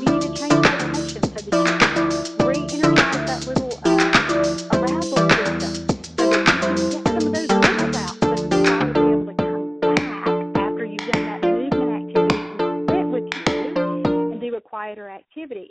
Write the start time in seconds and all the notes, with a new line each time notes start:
0.06 D2 F3 E4 D5, kick, shaker
0.21 closed hi-hat, shaker
0.36 open hi-hat, shaker
0.50 D3 F3 E4 D5, closed hi-hat, shaker
0.65 kick, snare, clap, shaker
0.80 D2, closed hi-hat, shaker
0.94 open hi-hat, shaker
1.09 closed hi-hat, shaker
1.23 kick, shaker
1.38 closed hi-hat, shaker
1.52 F3 E4 D5, open hi-hat, shaker
1.67 clap, closed hi-hat, shaker
1.81 D2, kick, snare, clap, shaker
1.96 F3 E4 D5, closed hi-hat, shaker
2.11 open hi-hat, shaker
2.25 closed hi-hat, shaker
2.39 D2 F3 E4 D5, kick, shaker
2.54 closed hi-hat, shaker
2.69 open hi-hat, shaker
2.83 D3 F3 E4 E5, closed hi-hat, shaker
2.98 kick, snare, clap, shaker
3.13 D2, closed hi-hat, shaker
3.27 open hi-hat, shaker
3.42 closed hi-hat, shaker
3.56 kick, shaker
3.71 closed hi-hat, shaker
3.85 F3 E4 G4, open hi-hat, shaker
4.00 clap, closed hi-hat, shaker
4.14 D2, kick, snare, clap, shaker
4.29 F3 E4 D5, closed hi-hat, shaker
4.44 open hi-hat, shaker
4.58 closed hi-hat, shaker
4.72 E2 G3 E4 C5, kick, shaker
4.87 closed hi-hat, shaker
5.02 open hi-hat, shaker
5.16 E3 G3 E4 D5, closed hi-hat, shaker
5.31 kick, snare, clap, shaker
5.46 E2, closed hi-hat, shaker
5.60 open hi-hat, shaker
5.75 closed hi-hat, shaker
5.89 kick, shaker
6.04 closed hi-hat, shaker
6.18 G3 E4 C5, open hi-hat, shaker
6.33 clap, closed hi-hat, shaker
6.47 F2, kick, snare, clap, shaker
6.62 G3 E4 C5, closed hi-hat, shaker
6.77 open hi-hat, shaker
6.91 closed hi-hat, shaker
7.06 G2 G3 A#3 A4, kick, shaker
7.20 closed hi-hat, shaker
7.35 open hi-hat, shaker
7.49 G3 A#3 A4, closed hi-hat, shaker
7.64 kick, snare, clap, shaker
7.79 D#2, closed hi-hat, shaker
7.93 open hi-hat, shaker
8.08 closed hi-hat, shaker
8.22 D2 F3 D4 A4, kick, shaker
8.37 closed hi-hat, shaker
8.51 F3 D4 G4, open hi-hat, shaker
8.66 clap, closed hi-hat, shaker
8.81 D2
8.95 F3 D4 A4
9.39 F3 D4 A4, kick
9.82 F3 D4 A4
9.97 finger snap, kick
10.26 F3 D4 A4
10.55 F3 D4 A4, kick
10.99 finger snap
11.13 F3 D4 A4, finger snap, kick
11.42 F3 D4 F4
11.71 F3 D4 A4, kick
12.15 F3 D4 A4
12.30 finger snap, kick
12.59 F3 D4 A4
12.88 F3 D4 A4, kick
13.32 finger snap
13.46 F3 D4 A4, finger snap, kick
13.76 F3 D4 C5
14.05 F3 D4 A#4, kick